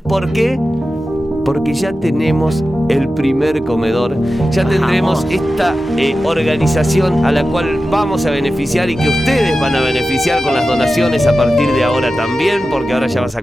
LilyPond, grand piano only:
\new Staff \with { instrumentName = "Grand piano" } { \time 3/4 \key ees \major \tempo 4 = 82 \tuplet 3/2 { ees,8 g8 bes8 ees'8 g'8 ees'8 bes8 g8 bes,8 } | \tuplet 3/2 { ees,8 g8 bes8 ees'8 g'8 ees'8 bes8 g8 bes,8 } | \tuplet 3/2 { ees,8 g8 bes8 ees'8 g'8 ees'8 bes8 g8 bes,8 } | \tuplet 3/2 { ees,8 g8 bes8 ees'8 g'8 ees'8 bes8 g8 bes,8 } |
\tuplet 3/2 { ees,8 bes8 ees'8 g'8 bes'8 g'8 ees'8 bes8 bes,8 } | \tuplet 3/2 { g,,8 bes8 ees'8 g'8 bes'8 g'8 ees'8 bes8 g,8 } | }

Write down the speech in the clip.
¿Por qué? Porque ya tenemos el primer comedor. Ya tendremos esta eh, organización a la cual vamos a beneficiar y que ustedes van a beneficiar con las donaciones a partir de ahora también, porque ahora ya vas a